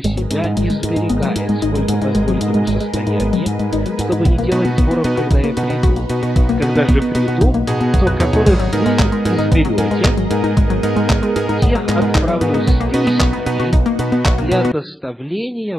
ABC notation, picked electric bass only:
X:1
M:4/4
L:1/16
Q:1/4=114
K:G#m
V:1 name="Picked electric bass" clef=bass
G,,,2 G,, G,, G,,, z G,, G,, G,,, z G,, G,, G,,,2 G,, G,, | G,,,2 G,, G,, G,,, z G,, G,, G,,, z G,, G,, G,,, z G,, G,, | B,,,2 B,, B,, B,,, z B,, B,, B,,, z B,, B,, B,,,2 B,, B,, | B,,,2 B,, B,, B,,, z B,, B,, B,,,2 B,, B,, B,,,2 B,, B,, |
G,,,2 G,, G,, G,,, z G,, G,, G,,, z G,, G,, G,,,2 G,, G,, | G,,,2 G,, G,, G,,, z G,, G,, G,,, z G,, G,, G,,, z G,, G,, | B,,,2 B,, B,, B,,, z B,, B,, B,,, z B,, B,, B,,,2 B,, B,, |]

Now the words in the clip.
себя и сберегает, сколько позволит ему состояние, чтобы не делать сборов, когда я приду. Когда же приду, то которых вы изберете, тех отправлю с письмами для доставления